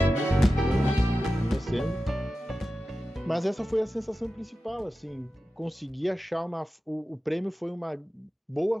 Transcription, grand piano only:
0, 0, Header, 1, 2, 480
1, 0, Start_track
1, 0, Key_signature, 2, "minor"
1, 0, Tempo, 545306
1, 1819, Time_signature, 4, 2, 24, 8
1, 7430, End_track
2, 0, Start_track
2, 0, Title_t, "Grand piano"
2, 0, Program_c, 0, 0
2, 0, Note_on_c, 0, 73, 78
2, 347, Note_off_c, 0, 73, 0
2, 1579, Note_on_c, 0, 73, 91
2, 1826, Note_off_c, 0, 73, 0
2, 1827, Note_on_c, 0, 74, 108
2, 2201, Note_off_c, 0, 74, 0
2, 2201, Note_on_c, 0, 73, 100
2, 2245, Note_off_c, 0, 73, 0
2, 2298, Note_on_c, 0, 73, 107
2, 2778, Note_on_c, 0, 71, 99
2, 2793, Note_off_c, 0, 73, 0
2, 3120, Note_off_c, 0, 71, 0
2, 3150, Note_on_c, 0, 69, 101
2, 3744, Note_on_c, 0, 71, 86
2, 3759, Note_off_c, 0, 69, 0
2, 4426, Note_off_c, 0, 71, 0
2, 4463, Note_on_c, 0, 71, 85
2, 5146, Note_off_c, 0, 71, 0
2, 7430, End_track
0, 0, End_of_file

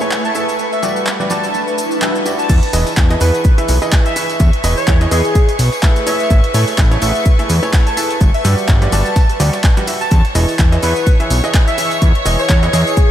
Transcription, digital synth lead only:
0, 0, Header, 1, 2, 480
1, 0, Start_track
1, 0, Key_signature, 4, "major"
1, 0, Tempo, 476190
1, 595, Time_signature, 4, 2, 24, 8
1, 13209, End_track
2, 0, Start_track
2, 0, Title_t, "Digital synth lead"
2, 0, Program_c, 0, 84
2, 249, Note_on_c, 0, 81, 87
2, 317, Note_off_c, 0, 81, 0
2, 354, Note_on_c, 0, 81, 73
2, 441, Note_off_c, 0, 81, 0
2, 729, Note_on_c, 0, 76, 89
2, 868, Note_off_c, 0, 76, 0
2, 1313, Note_on_c, 0, 81, 93
2, 1689, Note_off_c, 0, 81, 0
2, 2409, Note_on_c, 0, 81, 90
2, 2515, Note_off_c, 0, 81, 0
2, 3235, Note_on_c, 0, 71, 95
2, 3395, Note_off_c, 0, 71, 0
2, 4088, Note_on_c, 0, 76, 88
2, 4156, Note_off_c, 0, 76, 0
2, 4197, Note_on_c, 0, 76, 80
2, 4282, Note_off_c, 0, 76, 0
2, 4808, Note_on_c, 0, 73, 91
2, 4947, Note_off_c, 0, 73, 0
2, 5155, Note_on_c, 0, 68, 99
2, 5529, Note_off_c, 0, 68, 0
2, 6114, Note_on_c, 0, 76, 99
2, 6489, Note_off_c, 0, 76, 0
2, 7074, Note_on_c, 0, 76, 94
2, 7235, Note_off_c, 0, 76, 0
2, 7930, Note_on_c, 0, 81, 91
2, 7997, Note_off_c, 0, 81, 0
2, 8035, Note_on_c, 0, 81, 80
2, 8121, Note_off_c, 0, 81, 0
2, 8410, Note_on_c, 0, 76, 93
2, 8548, Note_off_c, 0, 76, 0
2, 8994, Note_on_c, 0, 81, 97
2, 9369, Note_off_c, 0, 81, 0
2, 10087, Note_on_c, 0, 81, 96
2, 10247, Note_off_c, 0, 81, 0
2, 10915, Note_on_c, 0, 71, 94
2, 11076, Note_off_c, 0, 71, 0
2, 11769, Note_on_c, 0, 76, 90
2, 11837, Note_off_c, 0, 76, 0
2, 11873, Note_on_c, 0, 76, 81
2, 11960, Note_off_c, 0, 76, 0
2, 12488, Note_on_c, 0, 73, 96
2, 12627, Note_off_c, 0, 73, 0
2, 12834, Note_on_c, 0, 68, 100
2, 13209, Note_off_c, 0, 68, 0
2, 13209, End_track
0, 0, End_of_file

